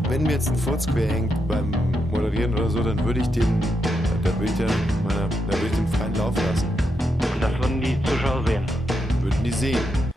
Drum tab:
HH |--------|--------|xxxxxxxx|xxxxxxxx|
SD |--------|--------|--o---o-|--o---o-|
BD |--------|--------|o--oo--o|o--oo--o|

HH |xxxxxxxx|xxxxxxxx|
SD |--o---o-|--o---o-|
BD |o--oo--o|o--oo--o|